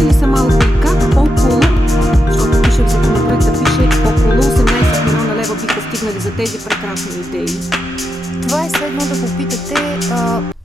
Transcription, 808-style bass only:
0, 0, Header, 1, 2, 480
1, 0, Start_track
1, 0, Tempo, 508475
1, 1055, Time_signature, 4, 2, 24, 8
1, 9930, End_track
2, 0, Start_track
2, 0, Title_t, "808-style bass"
2, 0, Program_c, 0, 38
2, 98, Note_on_c, 0, 29, 83
2, 392, Note_off_c, 0, 29, 0
2, 466, Note_on_c, 0, 27, 88
2, 612, Note_off_c, 0, 27, 0
2, 708, Note_on_c, 0, 29, 89
2, 993, Note_off_c, 0, 29, 0
2, 1294, Note_on_c, 0, 29, 99
2, 1379, Note_off_c, 0, 29, 0
2, 1666, Note_on_c, 0, 29, 97
2, 1952, Note_off_c, 0, 29, 0
2, 2016, Note_on_c, 0, 29, 86
2, 2311, Note_off_c, 0, 29, 0
2, 2385, Note_on_c, 0, 27, 92
2, 2531, Note_off_c, 0, 27, 0
2, 2628, Note_on_c, 0, 29, 88
2, 2913, Note_off_c, 0, 29, 0
2, 3214, Note_on_c, 0, 29, 97
2, 3299, Note_off_c, 0, 29, 0
2, 3588, Note_on_c, 0, 29, 93
2, 3873, Note_off_c, 0, 29, 0
2, 3938, Note_on_c, 0, 29, 86
2, 4232, Note_off_c, 0, 29, 0
2, 4309, Note_on_c, 0, 27, 95
2, 4453, Note_off_c, 0, 27, 0
2, 4549, Note_on_c, 0, 36, 90
2, 4617, Note_off_c, 0, 36, 0
2, 9930, End_track
0, 0, End_of_file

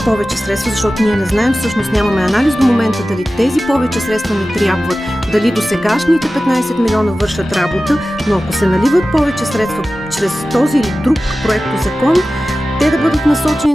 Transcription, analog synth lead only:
0, 0, Header, 1, 2, 480
1, 0, Start_track
1, 0, Tempo, 657895
1, 942, Time_signature, 6, 3, 24, 8
1, 9965, End_track
2, 0, Start_track
2, 0, Title_t, "Analog synth lead"
2, 0, Program_c, 0, 81
2, 1, Note_on_c, 0, 72, 85
2, 232, Note_off_c, 0, 72, 0
2, 235, Note_on_c, 0, 72, 92
2, 453, Note_off_c, 0, 72, 0
2, 478, Note_on_c, 0, 69, 82
2, 694, Note_off_c, 0, 69, 0
2, 714, Note_on_c, 0, 71, 93
2, 931, Note_off_c, 0, 71, 0
2, 957, Note_on_c, 0, 72, 103
2, 1172, Note_off_c, 0, 72, 0
2, 1193, Note_on_c, 0, 72, 95
2, 1410, Note_off_c, 0, 72, 0
2, 1436, Note_on_c, 0, 75, 97
2, 1651, Note_off_c, 0, 75, 0
2, 1668, Note_on_c, 0, 74, 95
2, 2173, Note_off_c, 0, 74, 0
2, 2615, Note_on_c, 0, 69, 75
2, 2839, Note_off_c, 0, 69, 0
2, 2864, Note_on_c, 0, 72, 93
2, 3260, Note_off_c, 0, 72, 0
2, 3279, Note_on_c, 0, 71, 66
2, 3334, Note_on_c, 0, 72, 96
2, 3345, Note_off_c, 0, 71, 0
2, 3572, Note_on_c, 0, 76, 108
2, 3583, Note_off_c, 0, 72, 0
2, 3808, Note_off_c, 0, 76, 0
2, 3813, Note_on_c, 0, 76, 113
2, 4038, Note_off_c, 0, 76, 0
2, 4054, Note_on_c, 0, 74, 95
2, 4279, Note_off_c, 0, 74, 0
2, 4297, Note_on_c, 0, 72, 90
2, 4540, Note_on_c, 0, 71, 88
2, 4551, Note_off_c, 0, 72, 0
2, 5079, Note_off_c, 0, 71, 0
2, 5501, Note_on_c, 0, 75, 103
2, 5732, Note_on_c, 0, 74, 98
2, 5743, Note_off_c, 0, 75, 0
2, 5966, Note_off_c, 0, 74, 0
2, 5971, Note_on_c, 0, 74, 101
2, 6073, Note_off_c, 0, 74, 0
2, 6221, Note_on_c, 0, 70, 91
2, 6455, Note_on_c, 0, 72, 96
2, 6466, Note_off_c, 0, 70, 0
2, 6685, Note_off_c, 0, 72, 0
2, 6690, Note_on_c, 0, 74, 104
2, 6935, Note_on_c, 0, 72, 92
2, 6945, Note_off_c, 0, 74, 0
2, 7174, Note_off_c, 0, 72, 0
2, 7178, Note_on_c, 0, 70, 85
2, 7404, Note_off_c, 0, 70, 0
2, 7418, Note_on_c, 0, 67, 86
2, 7932, Note_off_c, 0, 67, 0
2, 8399, Note_on_c, 0, 69, 81
2, 8630, Note_on_c, 0, 72, 97
2, 8641, Note_off_c, 0, 69, 0
2, 9339, Note_off_c, 0, 72, 0
2, 9344, Note_on_c, 0, 74, 100
2, 9581, Note_on_c, 0, 76, 118
2, 9592, Note_off_c, 0, 74, 0
2, 9965, Note_off_c, 0, 76, 0
2, 9965, End_track
0, 0, End_of_file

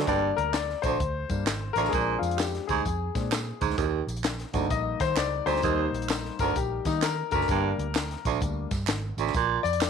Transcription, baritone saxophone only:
0, 0, Header, 1, 2, 480
1, 0, Start_track
1, 0, Key_signature, -2, "minor"
1, 0, Tempo, 463679
1, 79, Time_signature, 4, 2, 24, 8
1, 10246, End_track
2, 0, Start_track
2, 0, Title_t, "Baritone saxophone"
2, 0, Program_c, 0, 67
2, 79, Note_on_c, 0, 43, 85
2, 325, Note_off_c, 0, 43, 0
2, 876, Note_on_c, 0, 38, 75
2, 1010, Note_off_c, 0, 38, 0
2, 1831, Note_on_c, 0, 38, 76
2, 1967, Note_off_c, 0, 38, 0
2, 1999, Note_on_c, 0, 46, 86
2, 2245, Note_off_c, 0, 46, 0
2, 2795, Note_on_c, 0, 44, 78
2, 2929, Note_off_c, 0, 44, 0
2, 3739, Note_on_c, 0, 44, 77
2, 3880, Note_off_c, 0, 44, 0
2, 3907, Note_on_c, 0, 39, 88
2, 4158, Note_off_c, 0, 39, 0
2, 4699, Note_on_c, 0, 38, 73
2, 4840, Note_off_c, 0, 38, 0
2, 5656, Note_on_c, 0, 38, 76
2, 5798, Note_off_c, 0, 38, 0
2, 5830, Note_on_c, 0, 39, 93
2, 6080, Note_off_c, 0, 39, 0
2, 6634, Note_on_c, 0, 38, 80
2, 6769, Note_off_c, 0, 38, 0
2, 7583, Note_on_c, 0, 38, 71
2, 7722, Note_off_c, 0, 38, 0
2, 7766, Note_on_c, 0, 43, 84
2, 8009, Note_off_c, 0, 43, 0
2, 8551, Note_on_c, 0, 38, 77
2, 8686, Note_off_c, 0, 38, 0
2, 9512, Note_on_c, 0, 38, 79
2, 9647, Note_off_c, 0, 38, 0
2, 9690, Note_on_c, 0, 46, 90
2, 9930, Note_off_c, 0, 46, 0
2, 10246, End_track
0, 0, End_of_file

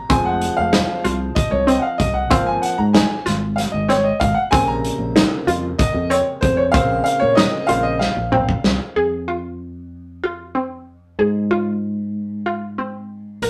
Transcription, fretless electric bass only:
0, 0, Header, 1, 2, 480
1, 0, Start_track
1, 0, Key_signature, -5, "minor"
1, 0, Tempo, 634249
1, 77, Time_signature, 7, 3, 24, 8
1, 10213, End_track
2, 0, Start_track
2, 0, Title_t, "Fretless electric bass"
2, 0, Program_c, 0, 35
2, 77, Note_on_c, 0, 29, 84
2, 349, Note_off_c, 0, 29, 0
2, 441, Note_on_c, 0, 29, 77
2, 621, Note_off_c, 0, 29, 0
2, 793, Note_on_c, 0, 36, 86
2, 975, Note_off_c, 0, 36, 0
2, 1150, Note_on_c, 0, 36, 93
2, 1333, Note_off_c, 0, 36, 0
2, 1513, Note_on_c, 0, 36, 78
2, 1750, Note_off_c, 0, 36, 0
2, 1750, Note_on_c, 0, 32, 87
2, 1933, Note_off_c, 0, 32, 0
2, 2109, Note_on_c, 0, 44, 76
2, 2291, Note_off_c, 0, 44, 0
2, 2473, Note_on_c, 0, 32, 84
2, 2744, Note_off_c, 0, 32, 0
2, 2829, Note_on_c, 0, 32, 94
2, 3102, Note_off_c, 0, 32, 0
2, 3188, Note_on_c, 0, 32, 77
2, 3279, Note_off_c, 0, 32, 0
2, 3426, Note_on_c, 0, 34, 98
2, 3699, Note_off_c, 0, 34, 0
2, 3774, Note_on_c, 0, 34, 85
2, 3961, Note_off_c, 0, 34, 0
2, 4140, Note_on_c, 0, 41, 84
2, 4324, Note_off_c, 0, 41, 0
2, 4499, Note_on_c, 0, 41, 92
2, 4683, Note_off_c, 0, 41, 0
2, 4863, Note_on_c, 0, 41, 77
2, 5104, Note_on_c, 0, 34, 99
2, 5116, Note_off_c, 0, 41, 0
2, 5286, Note_off_c, 0, 34, 0
2, 5463, Note_on_c, 0, 46, 87
2, 5646, Note_off_c, 0, 46, 0
2, 5825, Note_on_c, 0, 34, 81
2, 6098, Note_off_c, 0, 34, 0
2, 6181, Note_on_c, 0, 34, 94
2, 6456, Note_off_c, 0, 34, 0
2, 6540, Note_on_c, 0, 36, 81
2, 6634, Note_off_c, 0, 36, 0
2, 6782, Note_on_c, 0, 41, 51
2, 8439, Note_off_c, 0, 41, 0
2, 8466, Note_on_c, 0, 44, 59
2, 10126, Note_off_c, 0, 44, 0
2, 10156, Note_on_c, 0, 34, 56
2, 10213, Note_off_c, 0, 34, 0
2, 10213, End_track
0, 0, End_of_file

